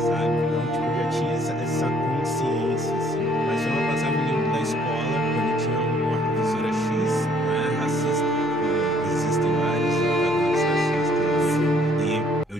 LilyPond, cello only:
\new Staff \with { instrumentName = "Cello" } { \time 4/4 \key ees \lydian \tempo 4 = 77 bes8 d'8 c'8 bes2 r8 | bes4. a8 bes4. r8 | a4 c'4 d'4 d'8. r16 | f'4. g'8 d'4. r8 | }